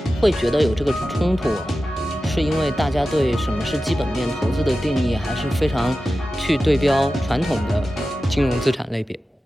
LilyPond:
<<
  \new Staff \with { instrumentName = "Clean electric guitar" } { \time 4/4 \key ees \minor \tempo 4 = 110 << { r1 | r4. des''8 ees''8 ges''8 aes''8 bes''8 | r1 | r1 | } \\ { r8 <ees' ges' des''>8 r8 <ees' ges' ees''>8 r8 <ees' ges' des''>8 r16 <ees' ges' des''>8. | r8 <ees' ges' des''>8 r8 <ees' ges' des''>8 r8 <ees' ges' des''>8 r16 <ees' ges' des''>16 <f' ges' bes'>8~ | <f' ges' bes'>16 r16 <f' ges' bes'>8 r8 <f' ges' aes'>8 r8 <f' ges' bes'>8 r16 <f' ges' aes'>8. | r8 <f' ges' des''>8 r8 <f' ges' bes'>8 r8 <f' ges' des''>8 r16 <f' ges' des''>8. | } >> }
  \new Staff \with { instrumentName = "String section" } { \time 4/4 \key ees \minor <ges ees''>1~ | <ges ees''>1~ | <ges ees''>1~ | <ges ees''>1 | }
  \new Staff \with { instrumentName = "Grand piano" } { \time 4/4 \key ees \minor <ees ges bes des' f''>4.~ <ees ges bes des' f''>16 <ees ges bes des' f''>2~ <ees ges bes des' f''>16 | <ees ges bes des' f''>4.~ <ees ges bes des' f''>16 <ees ges bes des'>4.~ <ees ges bes des'>16 r8 | <ges aes bes des' f''>4.~ <ges aes bes des' f''>16 <ges aes bes des' f''>2~ <ges aes bes des' f''>16 | <ges aes bes des' f''>4.~ <ges aes bes des' f''>16 <ges aes bes des' f''>8. <ges aes bes des' f''>4 <ges aes bes des' aes'>8 | }
  \new Staff \with { instrumentName = "Analog synth bass" } { \clef bass \time 4/4 \key ees \minor ees,8 ees,,8 ees,8 ees,,8 ees,16 r16 ees,,16 ees,16 ees,16 r16 ees,,8 | ees,8 ees,,8 ees,8 ees,,8 ees,16 r16 ees,,16 ees,16 ees,16 r16 ges,,8 | ges,8 ges,,8 ges,8 ges,,8 ges,16 r16 ges,,16 ges,16 ges,16 r16 ges,,8 | ges,8 ges,,8 ges,8 ges,,8 ges,16 r16 ges,,16 ges,16 ges,16 r16 ges,,16 r16 | }
  \new DrumStaff \with { instrumentName = "Drums" } \drummode { \time 4/4 <cymc hh bd>8 hho16 hh16 <hh bd sn>8 hho16 hh16 <hh bd>8 hho16 hh16 <hh bd sn>8 hho16 hh16 | <hh bd>8 hho16 hh16 <hh bd sn>8 hho16 <hh bd>16 <hh bd>8 hho16 hh16 <hh bd sn>8 hho16 hh16 | <hh bd>8 hho16 hh16 <hh bd sn>8 hho16 hh16 <hh bd>8 hho16 hh16 <hh bd sn>8 hho16 hh16 | <hh bd>16 hho16 hho16 hh16 <hh bd sn>16 hh16 hho16 <hh bd>16 <hh bd>16 <hh sn>16 hho16 hh16 <hh bd sn>8 hho16 hh16 | }
>>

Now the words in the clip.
会觉得有这个冲突啊。是因为大家对什么是基本面投资的定义还是非常去对标传统的金融资产类别。